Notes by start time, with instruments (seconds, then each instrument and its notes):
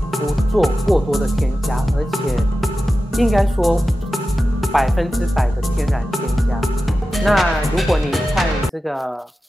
0.02 kalimba F3
0.13 kalimba C3, cross-stick, shaker
0.27 sub bass F1, shaker
0.38 kalimba G#3, kick, shaker
0.52 kalimba F3
0.63 sub bass F1, kick, cross-stick, shaker
0.78 kalimba C3, shaker
0.88 kalimba F3, kick, shaker
1.13 sub bass F1, kalimba G#3, shaker
1.28 shaker
1.38 kick, shaker
1.52 sub bass F1
1.63 kalimba D#3, shaker
1.77 kalimba C3, shaker
1.88 sub bass F1, kick, shaker
2.02 kalimba F3
2.13 kalimba C3, cross-stick, shaker
2.27 sub bass F1, shaker
2.38 kalimba G#3, kick, shaker
2.52 kalimba F3
2.63 sub bass G1, kick, cross-stick, shaker
2.77 kalimba C3, shaker
2.88 kalimba G3, kick, shaker
3.13 sub bass G1, kalimba A#3, shaker
3.28 shaker
3.38 kick, shaker
3.52 sub bass G1
3.63 kalimba F3, shaker
3.77 kalimba D3, shaker
3.88 sub bass G1, kick, shaker
4.02 kalimba G3
4.13 kalimba D3, cross-stick, shaker
4.27 sub bass G1, shaker
4.38 kalimba A#3, kick, shaker
4.53 kalimba G3
4.63 sub bass G1, kick, cross-stick, shaker
4.77 kalimba D3, shaker
4.88 kalimba G3, kick, shaker
5.13 sub bass G1, kalimba A#3, shaker
5.28 shaker
5.38 kick, shaker
5.52 sub bass G1
5.63 kalimba F3, shaker
5.77 kalimba D3, shaker
5.88 sub bass G1, kick, shaker
6.02 kalimba G3
6.13 kalimba D3, cross-stick, shaker
6.27 sub bass G1, shaker
6.38 kalimba A#3, kick, shaker
6.52 kalimba G3
6.63 sub bass F1, kick, cross-stick, shaker
6.77 kalimba D3, shaker
6.88 kalimba F3, kick, muted conga, low conga, shaker
7.02 djembe tone
7.13 sub bass F1, kalimba G#3, pan flute D#5, shaker
7.27 muted conga, djembe tone, high conga, shaker
7.38 kick, clap, shaker
7.52 sub bass F1, muted conga, djembe tone
7.63 kalimba D#3, high conga, shaker
7.77 kalimba C3, pan flute C5, muted conga, shaker
7.88 sub bass F1, pan flute C5, kick, djembe tone, shaker
8.02 kalimba F3, muted conga
8.13 kalimba C3, pan flute D#5, cross-stick, djembe slap, djembe tone, low conga, shaker
8.27 sub bass F1, shaker
8.38 kalimba G#3, pan flute C5, kick, clap, muted conga, djembe tone, high conga, shaker
8.51 kalimba F3, djembe slap
8.63 sub bass F1, kick, cross-stick, muted conga, high conga, shaker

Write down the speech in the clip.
不做过多的添加，而且应该说百分之百的天然添加。那如果你看这个